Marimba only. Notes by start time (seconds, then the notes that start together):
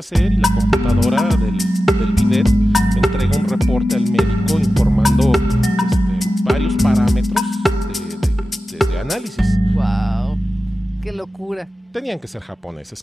0.15 F#3
0.44 G#3
0.73 B3
1.01 G#3
1.30 F#3
1.59 F#3
1.88 G#3
2.17 B3
2.46 G#3
2.75 F#3
3.32 G#3
3.61 B3
3.90 G#3
4.19 F#3
4.48 F#3
4.76 G#3
5.05 B3
5.35 G#3
5.64 F#3
5.92 F#3
6.21 G#3
6.50 B3
6.79 G#3
9.39 F#3